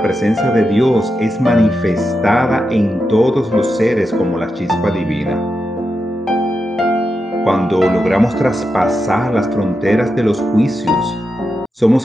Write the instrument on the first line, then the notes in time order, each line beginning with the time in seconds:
upright piano
Already playing: F2 A3 C4 A4 G5 A5
0.37 A3 C4 A4 F5
0.94 A3 C4 A4
1.45 F2 D5
1.97 A#3 C4 E4
2.47 A#3 C4 E4 C5
3.00 A#3 C4 E4
3.52 A#3 C4 E4 C5
4.12 A#3 C4 E4
4.70 F2 A5
5.26 A3 C4 F4
5.77 A3 C4 F4
6.27 A3 C4 F4 G5
6.79 A3 C4 F4 F5
7.32 A3 C4 F4
7.82 D2 E5
8.34 A3 D4 F4
8.82 A3 D4 F4 D5
9.33 A3 D4 F4
9.86 A3 D4 F4
10.38 A3 D4 F4
10.87 A#1 A#5
11.39 G3 C#4 F4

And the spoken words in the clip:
presencia de Dios es manifestada en todos los seres como la chispa divina. Cuando logramos traspasar las fronteras de los juicios, somos